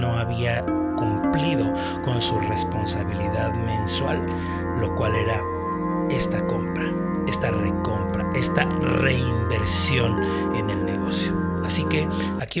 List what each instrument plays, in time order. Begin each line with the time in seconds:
Already playing: synth drone F2 F3, ambient pad G#3 F4 A#4
0.12 ambient pad F2
0.46 ambient pad G3
0.68 synth bell D#4
1.24 synth bell C#4
2.20 ambient pad D#4
5.14 synth bell A#4
10.18 synth bell G4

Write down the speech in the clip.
no había cumplido con su responsabilidad mensual, lo cual era esta compra, esta recompra, esta reinversión en el negocio. Así que aquí